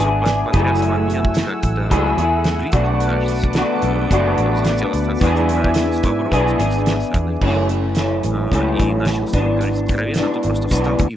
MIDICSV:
0, 0, Header, 1, 5, 480
1, 0, Start_track
1, 0, Key_signature, 3, "minor"
1, 0, Tempo, 550206
1, 708, Time_signature, 4, 2, 24, 8
1, 9688, End_track
2, 0, Start_track
2, 0, Title_t, "Analog synth pad"
2, 0, Program_c, 0, 89
2, 0, Note_on_c, 0, 71, 71
2, 0, Note_on_c, 0, 76, 73
2, 0, Note_on_c, 0, 80, 70
2, 0, Note_on_c, 0, 86, 94
2, 435, Note_off_c, 0, 71, 0
2, 456, Note_off_c, 0, 76, 0
2, 456, Note_off_c, 0, 86, 0
2, 469, Note_on_c, 0, 57, 64
2, 469, Note_on_c, 0, 78, 69
2, 471, Note_on_c, 0, 88, 81
2, 2355, Note_off_c, 0, 80, 0
2, 2369, Note_off_c, 0, 57, 0
2, 2370, Note_off_c, 0, 88, 0
2, 2375, Note_on_c, 0, 86, 81
2, 2380, Note_on_c, 0, 71, 75
2, 2384, Note_on_c, 0, 81, 67
2, 4513, Note_off_c, 0, 78, 0
2, 4524, Note_off_c, 0, 81, 0
2, 4537, Note_on_c, 0, 76, 70
2, 4537, Note_on_c, 0, 80, 67
2, 6426, Note_off_c, 0, 86, 0
2, 6429, Note_off_c, 0, 71, 0
2, 6443, Note_off_c, 0, 76, 0
2, 6443, Note_off_c, 0, 80, 0
2, 9688, End_track
3, 0, Start_track
3, 0, Title_t, "Clean electric guitar"
3, 0, Program_c, 1, 27
3, 0, Note_on_c, 1, 62, 54
3, 0, Note_on_c, 1, 68, 51
3, 1, Note_on_c, 1, 59, 44
3, 453, Note_off_c, 1, 68, 0
3, 456, Note_on_c, 1, 68, 71
3, 464, Note_off_c, 1, 62, 0
3, 467, Note_on_c, 1, 64, 72
3, 474, Note_off_c, 1, 59, 0
3, 478, Note_on_c, 1, 57, 66
3, 484, Note_on_c, 1, 54, 54
3, 1655, Note_off_c, 1, 54, 0
3, 1658, Note_on_c, 1, 54, 84
3, 1659, Note_off_c, 1, 64, 0
3, 1660, Note_off_c, 1, 57, 0
3, 1662, Note_off_c, 1, 68, 0
3, 1664, Note_on_c, 1, 57, 91
3, 1670, Note_on_c, 1, 64, 83
3, 1673, Note_on_c, 1, 68, 92
3, 1890, Note_off_c, 1, 68, 0
3, 1900, Note_on_c, 1, 68, 57
3, 1901, Note_off_c, 1, 64, 0
3, 1903, Note_off_c, 1, 54, 0
3, 1906, Note_off_c, 1, 57, 0
3, 1912, Note_on_c, 1, 64, 54
3, 1924, Note_on_c, 1, 57, 47
3, 2377, Note_off_c, 1, 68, 0
3, 2381, Note_off_c, 1, 64, 0
3, 2381, Note_on_c, 1, 66, 73
3, 2385, Note_on_c, 1, 62, 64
3, 2386, Note_off_c, 1, 57, 0
3, 2390, Note_on_c, 1, 57, 61
3, 2394, Note_on_c, 1, 47, 52
3, 3088, Note_off_c, 1, 47, 0
3, 3098, Note_off_c, 1, 57, 0
3, 3098, Note_on_c, 1, 47, 63
3, 3104, Note_off_c, 1, 66, 0
3, 3109, Note_on_c, 1, 57, 58
3, 3110, Note_off_c, 1, 62, 0
3, 3114, Note_on_c, 1, 62, 66
3, 3120, Note_on_c, 1, 66, 63
3, 3564, Note_off_c, 1, 47, 0
3, 3574, Note_on_c, 1, 47, 86
3, 3579, Note_off_c, 1, 57, 0
3, 3589, Note_on_c, 1, 57, 93
3, 3590, Note_off_c, 1, 62, 0
3, 3594, Note_off_c, 1, 66, 0
3, 3594, Note_on_c, 1, 62, 95
3, 3604, Note_on_c, 1, 66, 95
3, 4536, Note_on_c, 1, 52, 88
3, 4540, Note_off_c, 1, 57, 0
3, 4541, Note_off_c, 1, 47, 0
3, 4543, Note_on_c, 1, 59, 85
3, 4550, Note_off_c, 1, 62, 0
3, 4553, Note_on_c, 1, 62, 87
3, 4556, Note_off_c, 1, 66, 0
3, 4562, Note_on_c, 1, 68, 95
3, 5502, Note_off_c, 1, 52, 0
3, 5502, Note_off_c, 1, 59, 0
3, 5506, Note_off_c, 1, 62, 0
3, 5506, Note_on_c, 1, 52, 87
3, 5510, Note_off_c, 1, 68, 0
3, 5513, Note_on_c, 1, 59, 83
3, 5517, Note_on_c, 1, 62, 85
3, 5521, Note_on_c, 1, 68, 98
3, 5731, Note_off_c, 1, 68, 0
3, 5741, Note_on_c, 1, 68, 57
3, 5744, Note_off_c, 1, 62, 0
3, 5747, Note_off_c, 1, 52, 0
3, 5750, Note_off_c, 1, 59, 0
3, 5754, Note_on_c, 1, 62, 45
3, 5761, Note_on_c, 1, 59, 49
3, 6464, Note_off_c, 1, 68, 0
3, 6468, Note_on_c, 1, 42, 82
3, 6471, Note_off_c, 1, 62, 0
3, 6471, Note_on_c, 1, 52, 82
3, 6473, Note_off_c, 1, 59, 0
3, 6477, Note_on_c, 1, 57, 78
3, 6479, Note_on_c, 1, 61, 94
3, 6697, Note_off_c, 1, 61, 0
3, 6707, Note_off_c, 1, 57, 0
3, 6708, Note_off_c, 1, 42, 0
3, 6708, Note_on_c, 1, 61, 48
3, 6709, Note_off_c, 1, 52, 0
3, 6717, Note_on_c, 1, 57, 45
3, 6728, Note_on_c, 1, 52, 39
3, 6947, Note_off_c, 1, 52, 0
3, 6948, Note_off_c, 1, 61, 0
3, 6949, Note_on_c, 1, 42, 59
3, 6952, Note_off_c, 1, 57, 0
3, 6957, Note_on_c, 1, 52, 60
3, 6962, Note_on_c, 1, 57, 55
3, 6969, Note_on_c, 1, 61, 54
3, 7418, Note_off_c, 1, 42, 0
3, 7426, Note_off_c, 1, 57, 0
3, 7428, Note_on_c, 1, 42, 83
3, 7431, Note_off_c, 1, 52, 0
3, 7435, Note_off_c, 1, 61, 0
3, 7435, Note_on_c, 1, 52, 87
3, 7437, Note_on_c, 1, 57, 83
3, 7446, Note_on_c, 1, 61, 95
3, 8141, Note_off_c, 1, 61, 0
3, 8144, Note_on_c, 1, 62, 73
3, 8148, Note_off_c, 1, 42, 0
3, 8148, Note_off_c, 1, 57, 0
3, 8149, Note_off_c, 1, 52, 0
3, 8151, Note_on_c, 1, 59, 60
3, 8153, Note_on_c, 1, 52, 57
3, 8155, Note_on_c, 1, 44, 52
3, 8858, Note_off_c, 1, 44, 0
3, 8865, Note_off_c, 1, 59, 0
3, 8866, Note_off_c, 1, 62, 0
3, 8868, Note_off_c, 1, 52, 0
3, 8868, Note_on_c, 1, 44, 52
3, 8872, Note_on_c, 1, 52, 56
3, 8875, Note_on_c, 1, 59, 53
3, 8883, Note_on_c, 1, 62, 64
3, 9334, Note_off_c, 1, 44, 0
3, 9341, Note_off_c, 1, 52, 0
3, 9342, Note_off_c, 1, 59, 0
3, 9344, Note_on_c, 1, 44, 83
3, 9345, Note_on_c, 1, 52, 80
3, 9346, Note_off_c, 1, 62, 0
3, 9353, Note_on_c, 1, 59, 85
3, 9357, Note_on_c, 1, 62, 77
3, 9688, Note_off_c, 1, 44, 0
3, 9688, Note_off_c, 1, 52, 0
3, 9688, Note_off_c, 1, 59, 0
3, 9688, Note_off_c, 1, 62, 0
3, 9688, End_track
4, 0, Start_track
4, 0, Title_t, "Picked electric bass"
4, 0, Program_c, 2, 34
4, 0, Note_on_c, 2, 32, 79
4, 375, Note_off_c, 2, 32, 0
4, 470, Note_on_c, 2, 30, 100
4, 1237, Note_off_c, 2, 30, 0
4, 1424, Note_on_c, 2, 33, 83
4, 1666, Note_off_c, 2, 33, 0
4, 1666, Note_on_c, 2, 37, 92
4, 1859, Note_off_c, 2, 37, 0
4, 1897, Note_on_c, 2, 40, 85
4, 2285, Note_off_c, 2, 40, 0
4, 2381, Note_on_c, 2, 35, 107
4, 3152, Note_off_c, 2, 35, 0
4, 3340, Note_on_c, 2, 35, 79
4, 3535, Note_off_c, 2, 35, 0
4, 3585, Note_on_c, 2, 30, 80
4, 3778, Note_off_c, 2, 30, 0
4, 3826, Note_on_c, 2, 33, 75
4, 4211, Note_off_c, 2, 33, 0
4, 4307, Note_on_c, 2, 38, 85
4, 4499, Note_off_c, 2, 38, 0
4, 4548, Note_on_c, 2, 40, 98
4, 5233, Note_off_c, 2, 40, 0
4, 5266, Note_on_c, 2, 44, 68
4, 5459, Note_off_c, 2, 44, 0
4, 5509, Note_on_c, 2, 35, 86
4, 5700, Note_off_c, 2, 35, 0
4, 5747, Note_on_c, 2, 32, 78
4, 6131, Note_off_c, 2, 32, 0
4, 6229, Note_on_c, 2, 40, 95
4, 6421, Note_off_c, 2, 40, 0
4, 6467, Note_on_c, 2, 30, 93
4, 7152, Note_off_c, 2, 30, 0
4, 7193, Note_on_c, 2, 33, 74
4, 7383, Note_off_c, 2, 33, 0
4, 7432, Note_on_c, 2, 37, 79
4, 7622, Note_off_c, 2, 37, 0
4, 7675, Note_on_c, 2, 33, 73
4, 8056, Note_off_c, 2, 33, 0
4, 8140, Note_on_c, 2, 32, 92
4, 8911, Note_off_c, 2, 32, 0
4, 9114, Note_on_c, 2, 32, 73
4, 9303, Note_off_c, 2, 32, 0
4, 9346, Note_on_c, 2, 35, 86
4, 9539, Note_off_c, 2, 35, 0
4, 9595, Note_on_c, 2, 38, 79
4, 9688, Note_off_c, 2, 38, 0
4, 9688, End_track
5, 0, Start_track
5, 0, Title_t, "Drums"
5, 222, Note_on_c, 9, 42, 76
5, 230, Note_on_c, 9, 38, 105
5, 309, Note_off_c, 9, 42, 0
5, 317, Note_off_c, 9, 38, 0
5, 464, Note_on_c, 9, 42, 66
5, 470, Note_on_c, 9, 36, 102
5, 551, Note_off_c, 9, 42, 0
5, 557, Note_off_c, 9, 36, 0
5, 717, Note_on_c, 9, 42, 78
5, 804, Note_off_c, 9, 42, 0
5, 958, Note_on_c, 9, 42, 73
5, 1045, Note_off_c, 9, 42, 0
5, 1087, Note_on_c, 9, 36, 94
5, 1175, Note_off_c, 9, 36, 0
5, 1176, Note_on_c, 9, 42, 88
5, 1193, Note_on_c, 9, 38, 127
5, 1264, Note_off_c, 9, 42, 0
5, 1280, Note_off_c, 9, 38, 0
5, 1419, Note_on_c, 9, 42, 78
5, 1425, Note_on_c, 9, 36, 88
5, 1506, Note_off_c, 9, 42, 0
5, 1512, Note_off_c, 9, 36, 0
5, 1667, Note_on_c, 9, 42, 85
5, 1668, Note_on_c, 9, 36, 86
5, 1754, Note_off_c, 9, 42, 0
5, 1755, Note_off_c, 9, 36, 0
5, 1902, Note_on_c, 9, 42, 74
5, 1990, Note_off_c, 9, 42, 0
5, 2132, Note_on_c, 9, 42, 74
5, 2140, Note_on_c, 9, 38, 100
5, 2219, Note_off_c, 9, 42, 0
5, 2227, Note_off_c, 9, 38, 0
5, 2371, Note_on_c, 9, 42, 77
5, 2382, Note_on_c, 9, 36, 112
5, 2458, Note_off_c, 9, 42, 0
5, 2470, Note_off_c, 9, 36, 0
5, 2620, Note_on_c, 9, 42, 78
5, 2707, Note_off_c, 9, 42, 0
5, 2861, Note_on_c, 9, 42, 64
5, 2867, Note_on_c, 9, 38, 36
5, 2948, Note_off_c, 9, 42, 0
5, 2954, Note_off_c, 9, 38, 0
5, 2997, Note_on_c, 9, 36, 81
5, 3081, Note_on_c, 9, 42, 83
5, 3084, Note_off_c, 9, 36, 0
5, 3097, Note_on_c, 9, 38, 120
5, 3168, Note_off_c, 9, 42, 0
5, 3185, Note_off_c, 9, 38, 0
5, 3332, Note_on_c, 9, 42, 67
5, 3419, Note_off_c, 9, 42, 0
5, 3584, Note_on_c, 9, 36, 84
5, 3588, Note_on_c, 9, 42, 101
5, 3671, Note_off_c, 9, 36, 0
5, 3675, Note_off_c, 9, 42, 0
5, 3819, Note_on_c, 9, 42, 75
5, 3906, Note_off_c, 9, 42, 0
5, 4053, Note_on_c, 9, 42, 80
5, 4061, Note_on_c, 9, 38, 95
5, 4141, Note_off_c, 9, 42, 0
5, 4148, Note_off_c, 9, 38, 0
5, 4304, Note_on_c, 9, 42, 74
5, 4391, Note_off_c, 9, 42, 0
5, 4548, Note_on_c, 9, 36, 103
5, 4551, Note_on_c, 9, 42, 78
5, 4635, Note_off_c, 9, 36, 0
5, 4638, Note_off_c, 9, 42, 0
5, 4788, Note_on_c, 9, 42, 68
5, 4875, Note_off_c, 9, 42, 0
5, 4924, Note_on_c, 9, 36, 80
5, 5008, Note_on_c, 9, 42, 92
5, 5011, Note_off_c, 9, 36, 0
5, 5025, Note_on_c, 9, 38, 109
5, 5096, Note_off_c, 9, 42, 0
5, 5112, Note_off_c, 9, 38, 0
5, 5263, Note_on_c, 9, 42, 71
5, 5267, Note_on_c, 9, 36, 92
5, 5350, Note_off_c, 9, 42, 0
5, 5354, Note_off_c, 9, 36, 0
5, 5511, Note_on_c, 9, 36, 81
5, 5521, Note_on_c, 9, 42, 84
5, 5598, Note_off_c, 9, 36, 0
5, 5608, Note_off_c, 9, 42, 0
5, 5754, Note_on_c, 9, 42, 85
5, 5841, Note_off_c, 9, 42, 0
5, 5986, Note_on_c, 9, 42, 74
5, 5993, Note_on_c, 9, 38, 107
5, 6073, Note_off_c, 9, 42, 0
5, 6081, Note_off_c, 9, 38, 0
5, 6229, Note_on_c, 9, 42, 72
5, 6231, Note_on_c, 9, 36, 94
5, 6316, Note_off_c, 9, 42, 0
5, 6318, Note_off_c, 9, 36, 0
5, 6468, Note_on_c, 9, 49, 87
5, 6469, Note_on_c, 9, 36, 102
5, 6555, Note_off_c, 9, 49, 0
5, 6556, Note_off_c, 9, 36, 0
5, 6710, Note_on_c, 9, 42, 63
5, 6797, Note_off_c, 9, 42, 0
5, 6934, Note_on_c, 9, 42, 81
5, 6950, Note_on_c, 9, 38, 110
5, 7021, Note_off_c, 9, 42, 0
5, 7037, Note_off_c, 9, 38, 0
5, 7183, Note_on_c, 9, 42, 75
5, 7270, Note_off_c, 9, 42, 0
5, 7429, Note_on_c, 9, 36, 75
5, 7440, Note_on_c, 9, 42, 83
5, 7517, Note_off_c, 9, 36, 0
5, 7527, Note_off_c, 9, 42, 0
5, 7672, Note_on_c, 9, 42, 72
5, 7674, Note_on_c, 9, 36, 90
5, 7759, Note_off_c, 9, 42, 0
5, 7761, Note_off_c, 9, 36, 0
5, 7897, Note_on_c, 9, 42, 65
5, 7905, Note_on_c, 9, 38, 97
5, 7984, Note_off_c, 9, 42, 0
5, 7992, Note_off_c, 9, 38, 0
5, 8139, Note_on_c, 9, 42, 67
5, 8144, Note_on_c, 9, 36, 98
5, 8227, Note_off_c, 9, 42, 0
5, 8231, Note_off_c, 9, 36, 0
5, 8382, Note_on_c, 9, 42, 67
5, 8469, Note_off_c, 9, 42, 0
5, 8622, Note_on_c, 9, 42, 62
5, 8631, Note_on_c, 9, 36, 92
5, 8709, Note_off_c, 9, 42, 0
5, 8718, Note_off_c, 9, 36, 0
5, 8845, Note_on_c, 9, 42, 92
5, 8861, Note_on_c, 9, 38, 116
5, 8932, Note_off_c, 9, 42, 0
5, 8949, Note_off_c, 9, 38, 0
5, 9098, Note_on_c, 9, 42, 74
5, 9185, Note_off_c, 9, 42, 0
5, 9346, Note_on_c, 9, 36, 88
5, 9349, Note_on_c, 9, 42, 83
5, 9433, Note_off_c, 9, 36, 0
5, 9436, Note_off_c, 9, 42, 0
5, 9586, Note_on_c, 9, 42, 77
5, 9593, Note_on_c, 9, 36, 94
5, 9673, Note_off_c, 9, 42, 0
5, 9680, Note_off_c, 9, 36, 0
5, 9688, End_track
0, 0, End_of_file